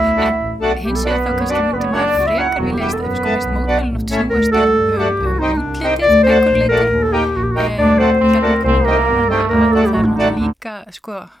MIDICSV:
0, 0, Header, 1, 5, 480
1, 0, Start_track
1, 0, Tempo, 434153
1, 914, Time_signature, 2, 2, 24, 8
1, 11646, End_track
2, 0, Start_track
2, 0, Title_t, "Clarinet"
2, 0, Program_c, 0, 71
2, 0, Note_on_c, 0, 76, 99
2, 630, Note_off_c, 0, 76, 0
2, 929, Note_on_c, 0, 67, 72
2, 1057, Note_on_c, 0, 69, 76
2, 1074, Note_off_c, 0, 67, 0
2, 1193, Note_on_c, 0, 71, 99
2, 1210, Note_off_c, 0, 69, 0
2, 1553, Note_on_c, 0, 73, 72
2, 1570, Note_off_c, 0, 71, 0
2, 1663, Note_on_c, 0, 74, 78
2, 1680, Note_off_c, 0, 73, 0
2, 1891, Note_off_c, 0, 74, 0
2, 1913, Note_on_c, 0, 71, 84
2, 1981, Note_off_c, 0, 71, 0
2, 1988, Note_on_c, 0, 74, 66
2, 2033, Note_on_c, 0, 73, 93
2, 2049, Note_off_c, 0, 74, 0
2, 2155, Note_on_c, 0, 74, 112
2, 2172, Note_off_c, 0, 73, 0
2, 2508, Note_on_c, 0, 76, 96
2, 2525, Note_off_c, 0, 74, 0
2, 2633, Note_on_c, 0, 78, 93
2, 2649, Note_off_c, 0, 76, 0
2, 2858, Note_off_c, 0, 78, 0
2, 2882, Note_on_c, 0, 66, 78
2, 2975, Note_off_c, 0, 66, 0
2, 3014, Note_on_c, 0, 67, 75
2, 3102, Note_off_c, 0, 67, 0
2, 3120, Note_on_c, 0, 67, 88
2, 3236, Note_on_c, 0, 69, 83
2, 3252, Note_off_c, 0, 67, 0
2, 3336, Note_off_c, 0, 69, 0
2, 3343, Note_on_c, 0, 71, 94
2, 4251, Note_off_c, 0, 71, 0
2, 4758, Note_on_c, 0, 70, 102
2, 4985, Note_off_c, 0, 70, 0
2, 4995, Note_on_c, 0, 69, 116
2, 5494, Note_on_c, 0, 67, 99
2, 5510, Note_off_c, 0, 69, 0
2, 5819, Note_on_c, 0, 66, 96
2, 5836, Note_off_c, 0, 67, 0
2, 5958, Note_on_c, 0, 63, 105
2, 5974, Note_off_c, 0, 66, 0
2, 6167, Note_on_c, 0, 62, 97
2, 6183, Note_off_c, 0, 63, 0
2, 6545, Note_off_c, 0, 62, 0
2, 6652, Note_on_c, 0, 74, 118
2, 6882, Note_off_c, 0, 74, 0
2, 6888, Note_on_c, 0, 72, 115
2, 7350, Note_off_c, 0, 72, 0
2, 7395, Note_on_c, 0, 70, 106
2, 7772, Note_on_c, 0, 69, 99
2, 7789, Note_off_c, 0, 70, 0
2, 7878, Note_on_c, 0, 67, 103
2, 7895, Note_off_c, 0, 69, 0
2, 8141, Note_on_c, 0, 66, 103
2, 8158, Note_off_c, 0, 67, 0
2, 8216, Note_on_c, 0, 67, 78
2, 8232, Note_off_c, 0, 66, 0
2, 8307, Note_on_c, 0, 66, 87
2, 8324, Note_off_c, 0, 67, 0
2, 8495, Note_off_c, 0, 66, 0
2, 8603, Note_on_c, 0, 74, 99
2, 8829, Note_on_c, 0, 72, 108
2, 8846, Note_off_c, 0, 74, 0
2, 9302, Note_off_c, 0, 72, 0
2, 9308, Note_on_c, 0, 70, 91
2, 9535, Note_off_c, 0, 70, 0
2, 9548, Note_on_c, 0, 72, 96
2, 9782, Note_on_c, 0, 70, 116
2, 9798, Note_off_c, 0, 72, 0
2, 10269, Note_on_c, 0, 69, 90
2, 10286, Note_off_c, 0, 70, 0
2, 10487, Note_off_c, 0, 69, 0
2, 10494, Note_on_c, 0, 70, 97
2, 10748, Note_on_c, 0, 69, 103
2, 10764, Note_off_c, 0, 70, 0
2, 10865, Note_off_c, 0, 69, 0
2, 10872, Note_on_c, 0, 67, 93
2, 10980, Note_off_c, 0, 67, 0
2, 10987, Note_on_c, 0, 66, 97
2, 11104, Note_on_c, 0, 62, 65
2, 11121, Note_off_c, 0, 66, 0
2, 11219, Note_off_c, 0, 62, 0
2, 11225, Note_on_c, 0, 63, 77
2, 11470, Note_on_c, 0, 62, 75
2, 11486, Note_off_c, 0, 63, 0
2, 11553, Note_on_c, 0, 63, 60
2, 11570, Note_off_c, 0, 62, 0
2, 11646, Note_off_c, 0, 63, 0
2, 11646, End_track
3, 0, Start_track
3, 0, Title_t, "Accordion"
3, 0, Program_c, 1, 21
3, 184, Note_on_c, 1, 57, 64
3, 188, Note_on_c, 1, 62, 51
3, 197, Note_on_c, 1, 66, 66
3, 308, Note_off_c, 1, 57, 0
3, 310, Note_off_c, 1, 62, 0
3, 315, Note_off_c, 1, 66, 0
3, 669, Note_on_c, 1, 57, 67
3, 685, Note_on_c, 1, 62, 67
3, 688, Note_on_c, 1, 66, 82
3, 791, Note_off_c, 1, 57, 0
3, 800, Note_off_c, 1, 62, 0
3, 801, Note_off_c, 1, 66, 0
3, 1162, Note_on_c, 1, 59, 59
3, 1164, Note_on_c, 1, 62, 51
3, 1171, Note_on_c, 1, 66, 70
3, 1279, Note_off_c, 1, 59, 0
3, 1280, Note_off_c, 1, 62, 0
3, 1284, Note_off_c, 1, 66, 0
3, 1638, Note_on_c, 1, 59, 57
3, 1648, Note_on_c, 1, 62, 60
3, 1657, Note_on_c, 1, 66, 64
3, 1758, Note_off_c, 1, 59, 0
3, 1763, Note_off_c, 1, 62, 0
3, 1768, Note_off_c, 1, 66, 0
3, 2127, Note_on_c, 1, 58, 58
3, 2128, Note_on_c, 1, 61, 63
3, 2135, Note_on_c, 1, 66, 66
3, 2243, Note_off_c, 1, 58, 0
3, 2244, Note_off_c, 1, 61, 0
3, 2247, Note_off_c, 1, 66, 0
3, 2618, Note_on_c, 1, 58, 58
3, 2626, Note_on_c, 1, 61, 54
3, 2628, Note_on_c, 1, 66, 63
3, 2730, Note_off_c, 1, 58, 0
3, 2734, Note_off_c, 1, 61, 0
3, 2735, Note_off_c, 1, 66, 0
3, 3094, Note_on_c, 1, 64, 55
3, 3095, Note_on_c, 1, 59, 65
3, 3100, Note_on_c, 1, 67, 67
3, 3208, Note_off_c, 1, 64, 0
3, 3209, Note_off_c, 1, 59, 0
3, 3212, Note_off_c, 1, 67, 0
3, 3582, Note_on_c, 1, 59, 67
3, 3591, Note_on_c, 1, 69, 66
3, 3592, Note_on_c, 1, 64, 52
3, 3693, Note_off_c, 1, 59, 0
3, 3698, Note_off_c, 1, 64, 0
3, 3698, Note_off_c, 1, 69, 0
3, 4058, Note_on_c, 1, 59, 75
3, 4067, Note_on_c, 1, 62, 69
3, 4069, Note_on_c, 1, 66, 71
3, 4171, Note_off_c, 1, 59, 0
3, 4176, Note_off_c, 1, 62, 0
3, 4177, Note_off_c, 1, 66, 0
3, 4543, Note_on_c, 1, 57, 77
3, 4544, Note_on_c, 1, 61, 75
3, 4555, Note_on_c, 1, 64, 82
3, 4654, Note_off_c, 1, 57, 0
3, 4654, Note_off_c, 1, 61, 0
3, 4660, Note_off_c, 1, 64, 0
3, 5009, Note_on_c, 1, 57, 63
3, 5011, Note_on_c, 1, 62, 56
3, 5020, Note_on_c, 1, 66, 76
3, 5127, Note_off_c, 1, 57, 0
3, 5128, Note_off_c, 1, 62, 0
3, 5133, Note_off_c, 1, 66, 0
3, 5508, Note_on_c, 1, 57, 63
3, 5512, Note_on_c, 1, 62, 63
3, 5517, Note_on_c, 1, 66, 72
3, 5617, Note_off_c, 1, 57, 0
3, 5618, Note_off_c, 1, 62, 0
3, 5621, Note_off_c, 1, 66, 0
3, 5976, Note_on_c, 1, 60, 60
3, 5988, Note_on_c, 1, 63, 57
3, 5997, Note_on_c, 1, 67, 70
3, 6090, Note_off_c, 1, 60, 0
3, 6097, Note_off_c, 1, 63, 0
3, 6101, Note_off_c, 1, 67, 0
3, 6450, Note_on_c, 1, 60, 68
3, 6455, Note_on_c, 1, 63, 71
3, 6456, Note_on_c, 1, 67, 81
3, 6567, Note_off_c, 1, 60, 0
3, 6569, Note_off_c, 1, 63, 0
3, 6570, Note_off_c, 1, 67, 0
3, 6940, Note_on_c, 1, 57, 63
3, 6941, Note_on_c, 1, 62, 62
3, 6943, Note_on_c, 1, 66, 74
3, 7051, Note_off_c, 1, 57, 0
3, 7052, Note_off_c, 1, 62, 0
3, 7053, Note_off_c, 1, 66, 0
3, 7413, Note_on_c, 1, 57, 66
3, 7422, Note_on_c, 1, 66, 76
3, 7423, Note_on_c, 1, 62, 61
3, 7527, Note_off_c, 1, 57, 0
3, 7532, Note_off_c, 1, 62, 0
3, 7532, Note_off_c, 1, 66, 0
3, 7876, Note_on_c, 1, 58, 72
3, 7879, Note_on_c, 1, 63, 60
3, 7887, Note_on_c, 1, 67, 71
3, 7999, Note_off_c, 1, 58, 0
3, 8000, Note_off_c, 1, 63, 0
3, 8004, Note_off_c, 1, 67, 0
3, 8354, Note_on_c, 1, 58, 66
3, 8363, Note_on_c, 1, 63, 55
3, 8366, Note_on_c, 1, 67, 71
3, 8477, Note_off_c, 1, 58, 0
3, 8481, Note_off_c, 1, 63, 0
3, 8483, Note_off_c, 1, 67, 0
3, 8828, Note_on_c, 1, 57, 63
3, 8830, Note_on_c, 1, 62, 55
3, 8840, Note_on_c, 1, 66, 74
3, 8953, Note_off_c, 1, 57, 0
3, 8954, Note_off_c, 1, 62, 0
3, 8959, Note_off_c, 1, 66, 0
3, 9312, Note_on_c, 1, 57, 62
3, 9317, Note_on_c, 1, 62, 66
3, 9322, Note_on_c, 1, 66, 70
3, 9435, Note_off_c, 1, 57, 0
3, 9437, Note_off_c, 1, 62, 0
3, 9439, Note_off_c, 1, 66, 0
3, 9804, Note_on_c, 1, 60, 62
3, 9805, Note_on_c, 1, 63, 60
3, 9809, Note_on_c, 1, 67, 70
3, 9920, Note_off_c, 1, 60, 0
3, 9920, Note_off_c, 1, 63, 0
3, 9922, Note_off_c, 1, 67, 0
3, 10281, Note_on_c, 1, 60, 65
3, 10285, Note_on_c, 1, 63, 69
3, 10290, Note_on_c, 1, 67, 69
3, 10398, Note_off_c, 1, 60, 0
3, 10399, Note_off_c, 1, 63, 0
3, 10402, Note_off_c, 1, 67, 0
3, 10769, Note_on_c, 1, 57, 67
3, 10773, Note_on_c, 1, 62, 58
3, 10785, Note_on_c, 1, 66, 68
3, 10881, Note_off_c, 1, 57, 0
3, 10883, Note_off_c, 1, 62, 0
3, 10889, Note_off_c, 1, 66, 0
3, 11253, Note_on_c, 1, 57, 64
3, 11264, Note_on_c, 1, 62, 58
3, 11271, Note_on_c, 1, 66, 82
3, 11362, Note_off_c, 1, 57, 0
3, 11367, Note_off_c, 1, 62, 0
3, 11371, Note_off_c, 1, 66, 0
3, 11646, End_track
4, 0, Start_track
4, 0, Title_t, "Trombone"
4, 0, Program_c, 2, 57
4, 0, Note_on_c, 2, 64, 86
4, 686, Note_off_c, 2, 64, 0
4, 958, Note_on_c, 2, 55, 75
4, 1187, Note_on_c, 2, 59, 84
4, 1204, Note_off_c, 2, 55, 0
4, 1672, Note_on_c, 2, 62, 85
4, 1688, Note_off_c, 2, 59, 0
4, 1937, Note_on_c, 2, 59, 83
4, 1953, Note_off_c, 2, 62, 0
4, 2140, Note_on_c, 2, 62, 95
4, 2157, Note_off_c, 2, 59, 0
4, 2413, Note_off_c, 2, 62, 0
4, 2425, Note_on_c, 2, 66, 60
4, 2509, Note_on_c, 2, 64, 72
4, 2525, Note_off_c, 2, 66, 0
4, 2834, Note_on_c, 2, 55, 56
4, 2848, Note_on_c, 2, 54, 79
4, 2851, Note_off_c, 2, 64, 0
4, 2864, Note_off_c, 2, 55, 0
4, 2979, Note_on_c, 2, 55, 64
4, 2996, Note_off_c, 2, 54, 0
4, 3081, Note_off_c, 2, 55, 0
4, 3088, Note_on_c, 2, 55, 78
4, 3289, Note_on_c, 2, 59, 77
4, 3305, Note_off_c, 2, 55, 0
4, 4268, Note_off_c, 2, 59, 0
4, 8616, Note_on_c, 2, 62, 95
4, 8831, Note_off_c, 2, 62, 0
4, 8841, Note_on_c, 2, 60, 87
4, 9062, Note_off_c, 2, 60, 0
4, 9073, Note_on_c, 2, 60, 90
4, 9520, Note_off_c, 2, 60, 0
4, 9562, Note_on_c, 2, 60, 95
4, 9766, Note_on_c, 2, 58, 89
4, 9783, Note_off_c, 2, 60, 0
4, 10260, Note_off_c, 2, 58, 0
4, 10287, Note_on_c, 2, 57, 97
4, 10533, Note_on_c, 2, 58, 85
4, 10550, Note_off_c, 2, 57, 0
4, 10776, Note_on_c, 2, 57, 67
4, 10793, Note_off_c, 2, 58, 0
4, 10878, Note_on_c, 2, 55, 66
4, 10895, Note_off_c, 2, 57, 0
4, 10993, Note_on_c, 2, 54, 75
4, 11010, Note_off_c, 2, 55, 0
4, 11111, Note_on_c, 2, 50, 62
4, 11127, Note_off_c, 2, 54, 0
4, 11470, Note_off_c, 2, 50, 0
4, 11490, Note_on_c, 2, 50, 76
4, 11626, Note_off_c, 2, 50, 0
4, 11646, End_track
5, 0, Start_track
5, 0, Title_t, "Double bass"
5, 0, Program_c, 3, 43
5, 0, Note_on_c, 3, 38, 85
5, 242, Note_off_c, 3, 38, 0
5, 433, Note_on_c, 3, 33, 76
5, 649, Note_off_c, 3, 33, 0
5, 675, Note_on_c, 3, 35, 70
5, 891, Note_off_c, 3, 35, 0
5, 912, Note_on_c, 3, 35, 88
5, 1202, Note_off_c, 3, 35, 0
5, 1400, Note_on_c, 3, 42, 82
5, 1688, Note_off_c, 3, 42, 0
5, 1886, Note_on_c, 3, 30, 93
5, 2173, Note_off_c, 3, 30, 0
5, 2366, Note_on_c, 3, 37, 76
5, 2654, Note_off_c, 3, 37, 0
5, 2848, Note_on_c, 3, 28, 90
5, 3135, Note_off_c, 3, 28, 0
5, 3319, Note_on_c, 3, 42, 82
5, 3609, Note_off_c, 3, 42, 0
5, 3802, Note_on_c, 3, 35, 94
5, 4091, Note_off_c, 3, 35, 0
5, 4286, Note_on_c, 3, 33, 84
5, 4574, Note_off_c, 3, 33, 0
5, 4765, Note_on_c, 3, 38, 91
5, 5053, Note_off_c, 3, 38, 0
5, 5251, Note_on_c, 3, 43, 85
5, 5537, Note_off_c, 3, 43, 0
5, 5733, Note_on_c, 3, 36, 88
5, 6018, Note_off_c, 3, 36, 0
5, 6219, Note_on_c, 3, 36, 85
5, 6502, Note_off_c, 3, 36, 0
5, 6694, Note_on_c, 3, 38, 106
5, 6978, Note_off_c, 3, 38, 0
5, 7182, Note_on_c, 3, 34, 90
5, 7463, Note_off_c, 3, 34, 0
5, 7639, Note_on_c, 3, 39, 93
5, 7927, Note_off_c, 3, 39, 0
5, 8117, Note_on_c, 3, 34, 81
5, 8406, Note_off_c, 3, 34, 0
5, 8599, Note_on_c, 3, 38, 106
5, 8886, Note_off_c, 3, 38, 0
5, 9071, Note_on_c, 3, 38, 97
5, 9361, Note_off_c, 3, 38, 0
5, 9546, Note_on_c, 3, 36, 110
5, 9837, Note_off_c, 3, 36, 0
5, 10031, Note_on_c, 3, 43, 88
5, 10320, Note_off_c, 3, 43, 0
5, 10509, Note_on_c, 3, 38, 105
5, 10798, Note_off_c, 3, 38, 0
5, 10996, Note_on_c, 3, 33, 89
5, 11282, Note_off_c, 3, 33, 0
5, 11471, Note_on_c, 3, 38, 89
5, 11646, Note_off_c, 3, 38, 0
5, 11646, End_track
0, 0, End_of_file